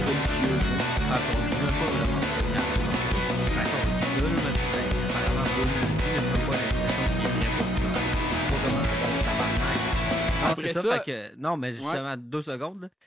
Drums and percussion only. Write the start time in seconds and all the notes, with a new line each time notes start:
0.08 snare
0.25 kick, open hi-hat
0.44 snare
0.61 kick, open hi-hat
0.80 snare
0.97 kick, open hi-hat
1.15 snare
1.33 kick, open hi-hat
1.52 snare
1.69 kick, open hi-hat
1.88 snare
2.05 kick, open hi-hat
2.23 snare
2.39 kick, open hi-hat
2.58 snare
2.75 kick, open hi-hat
2.94 snare
3.11 kick, crash
3.30 snare
3.47 kick, open hi-hat
3.66 snare
3.83 kick, open hi-hat
4.03 snare
4.19 kick, open hi-hat
4.37 snare
4.55 kick, open hi-hat
4.74 snare
4.91 kick, open hi-hat
5.10 snare
5.27 kick, open hi-hat
5.46 snare
5.63 kick, open hi-hat
5.83 snare
5.99 kick, open hi-hat
6.18 snare
6.35 kick, open hi-hat
6.54 snare
6.71 kick, open hi-hat
6.90 snare
7.06 kick, open hi-hat
7.25 snare
7.42 kick, open hi-hat
7.60 snare
7.77 kick, open hi-hat
7.96 snare
8.13 kick, snare
8.32 snare
8.49 kick, snare
8.68 snare
8.85 kick, crash
9.04 snare
9.21 kick, ride
9.40 snare
9.57 kick, ride
9.75 snare
9.93 kick, ride
10.11 snare
10.28 kick, ride
10.47 snare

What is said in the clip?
religieux, tu sais. Ah, puis on dit même pas vraiment ça, Mm. carrément, en fait. ben, tu sais, on dit ça, là, mais ben, apparemment, Bull le dit, mais c'est même pas une expression qui est très populaire. C'est pas comme un bon tabarnak. Non, c'est ça, ça- fait que, non, mais justement, deux secondes, là,